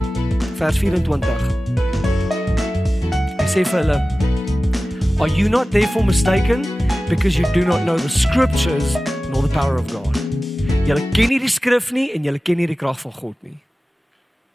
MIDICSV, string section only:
0, 0, Header, 1, 2, 480
1, 0, Start_track
1, 0, Tempo, 540541
1, 1813, Time_signature, 4, 2, 24, 8
1, 10026, End_track
2, 0, Start_track
2, 0, Title_t, "String section"
2, 0, Program_c, 0, 48
2, 130, Note_on_c, 0, 64, 76
2, 133, Note_on_c, 0, 69, 74
2, 136, Note_on_c, 0, 71, 83
2, 274, Note_off_c, 0, 64, 0
2, 275, Note_off_c, 0, 69, 0
2, 277, Note_off_c, 0, 71, 0
2, 752, Note_on_c, 0, 64, 77
2, 755, Note_on_c, 0, 69, 67
2, 759, Note_on_c, 0, 71, 80
2, 850, Note_off_c, 0, 64, 0
2, 851, Note_off_c, 0, 69, 0
2, 853, Note_off_c, 0, 71, 0
2, 1091, Note_on_c, 0, 64, 74
2, 1094, Note_on_c, 0, 69, 71
2, 1096, Note_on_c, 0, 71, 80
2, 1234, Note_off_c, 0, 64, 0
2, 1236, Note_off_c, 0, 69, 0
2, 1237, Note_off_c, 0, 71, 0
2, 1570, Note_on_c, 0, 64, 69
2, 1573, Note_on_c, 0, 69, 69
2, 1575, Note_on_c, 0, 71, 81
2, 1714, Note_off_c, 0, 64, 0
2, 1715, Note_off_c, 0, 69, 0
2, 1716, Note_off_c, 0, 71, 0
2, 1812, Note_on_c, 0, 64, 92
2, 1814, Note_on_c, 0, 66, 87
2, 1817, Note_on_c, 0, 69, 100
2, 1955, Note_off_c, 0, 64, 0
2, 1956, Note_off_c, 0, 66, 0
2, 1957, Note_off_c, 0, 69, 0
2, 2051, Note_on_c, 0, 64, 76
2, 2055, Note_on_c, 0, 66, 67
2, 2057, Note_on_c, 0, 69, 92
2, 2194, Note_off_c, 0, 64, 0
2, 2196, Note_off_c, 0, 66, 0
2, 2197, Note_off_c, 0, 69, 0
2, 2292, Note_on_c, 0, 64, 76
2, 2295, Note_on_c, 0, 66, 63
2, 2297, Note_on_c, 0, 69, 85
2, 2435, Note_off_c, 0, 64, 0
2, 2436, Note_off_c, 0, 66, 0
2, 2437, Note_off_c, 0, 69, 0
2, 2677, Note_on_c, 0, 64, 72
2, 2678, Note_on_c, 0, 66, 71
2, 2681, Note_on_c, 0, 69, 86
2, 2772, Note_off_c, 0, 64, 0
2, 2772, Note_off_c, 0, 66, 0
2, 2774, Note_off_c, 0, 69, 0
2, 3012, Note_on_c, 0, 64, 78
2, 3015, Note_on_c, 0, 66, 70
2, 3018, Note_on_c, 0, 69, 86
2, 3155, Note_off_c, 0, 64, 0
2, 3156, Note_off_c, 0, 66, 0
2, 3158, Note_off_c, 0, 69, 0
2, 3733, Note_on_c, 0, 63, 87
2, 3735, Note_on_c, 0, 69, 81
2, 3738, Note_on_c, 0, 71, 102
2, 3958, Note_off_c, 0, 63, 0
2, 3959, Note_off_c, 0, 69, 0
2, 3960, Note_off_c, 0, 71, 0
2, 4596, Note_on_c, 0, 63, 81
2, 4598, Note_on_c, 0, 69, 68
2, 4600, Note_on_c, 0, 71, 89
2, 4691, Note_off_c, 0, 63, 0
2, 4692, Note_off_c, 0, 69, 0
2, 4693, Note_off_c, 0, 71, 0
2, 5650, Note_on_c, 0, 66, 87
2, 5654, Note_on_c, 0, 68, 86
2, 5656, Note_on_c, 0, 71, 100
2, 5794, Note_off_c, 0, 66, 0
2, 5796, Note_off_c, 0, 68, 0
2, 5797, Note_off_c, 0, 71, 0
2, 5892, Note_on_c, 0, 66, 85
2, 5895, Note_on_c, 0, 68, 75
2, 5897, Note_on_c, 0, 71, 88
2, 6035, Note_off_c, 0, 66, 0
2, 6036, Note_off_c, 0, 68, 0
2, 6037, Note_off_c, 0, 71, 0
2, 6130, Note_on_c, 0, 66, 69
2, 6133, Note_on_c, 0, 68, 68
2, 6136, Note_on_c, 0, 71, 81
2, 6274, Note_off_c, 0, 66, 0
2, 6275, Note_off_c, 0, 68, 0
2, 6277, Note_off_c, 0, 71, 0
2, 6515, Note_on_c, 0, 66, 75
2, 6519, Note_on_c, 0, 68, 70
2, 6521, Note_on_c, 0, 71, 83
2, 6611, Note_off_c, 0, 66, 0
2, 6613, Note_off_c, 0, 68, 0
2, 6614, Note_off_c, 0, 71, 0
2, 6852, Note_on_c, 0, 66, 78
2, 6855, Note_on_c, 0, 68, 70
2, 6857, Note_on_c, 0, 71, 81
2, 6995, Note_off_c, 0, 66, 0
2, 6996, Note_off_c, 0, 68, 0
2, 6997, Note_off_c, 0, 71, 0
2, 7574, Note_on_c, 0, 61, 95
2, 7576, Note_on_c, 0, 64, 78
2, 7579, Note_on_c, 0, 71, 100
2, 7799, Note_off_c, 0, 61, 0
2, 7799, Note_off_c, 0, 64, 0
2, 7801, Note_off_c, 0, 71, 0
2, 8438, Note_on_c, 0, 61, 79
2, 8442, Note_on_c, 0, 64, 70
2, 8444, Note_on_c, 0, 71, 85
2, 8532, Note_off_c, 0, 61, 0
2, 8534, Note_off_c, 0, 64, 0
2, 8535, Note_off_c, 0, 71, 0
2, 9494, Note_on_c, 0, 64, 94
2, 9497, Note_on_c, 0, 66, 81
2, 9499, Note_on_c, 0, 69, 96
2, 9636, Note_off_c, 0, 64, 0
2, 9637, Note_off_c, 0, 66, 0
2, 9638, Note_off_c, 0, 69, 0
2, 9734, Note_on_c, 0, 64, 77
2, 9737, Note_on_c, 0, 66, 76
2, 9740, Note_on_c, 0, 69, 89
2, 9876, Note_off_c, 0, 64, 0
2, 9877, Note_off_c, 0, 66, 0
2, 9879, Note_off_c, 0, 69, 0
2, 9974, Note_on_c, 0, 64, 74
2, 9977, Note_on_c, 0, 66, 65
2, 9979, Note_on_c, 0, 69, 77
2, 10026, Note_off_c, 0, 64, 0
2, 10026, Note_off_c, 0, 66, 0
2, 10026, Note_off_c, 0, 69, 0
2, 10026, End_track
0, 0, End_of_file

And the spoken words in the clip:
Vers 24 hy sê vir hulle are you not therefore mistaken because you do not know the scriptures nor the power of God? Julle ken nie die skrif nie en julle ken nie die krag van God nie